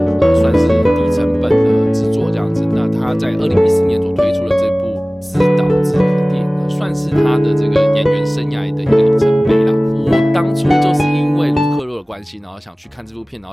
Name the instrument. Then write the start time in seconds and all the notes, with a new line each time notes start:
nylon-string guitar
Already playing: F#2 D4 F#4 D5
0.07 A3
0.22 E2 E4 C#5
0.38 A3
0.54 D4 E4 B4
0.69 A3 E4 C#5
0.85 E2 D4 B4
1.01 G#3
1.18 D4
1.34 G#3
1.51 A2 C#4 A4
1.69 A3
1.86 C#4
2.03 A3
2.21 E3
2.39 A3
2.56 C#4
2.73 A3
3.07 E3
3.23 C#4
3.39 A3
3.50 F#2 A3
3.55 C#4 A4
4.19 D5
4.51 C#5
5.35 D3 F#3
5.39 D4 B4
5.70 A4
5.94 D3 F#3
5.98 D4 B4
7.12 D3 G#3
7.16 E4 G#4
7.76 C#5
8.05 B4
8.86 C#3 A3
8.91 E4 A4
9.21 G#4
9.45 C#3 A3
9.49 E4 A4
10.07 C#3 A3
10.11 E4 E5
10.65 D3 B3
10.69 D4 F#5
11.00 G#5
11.57 A5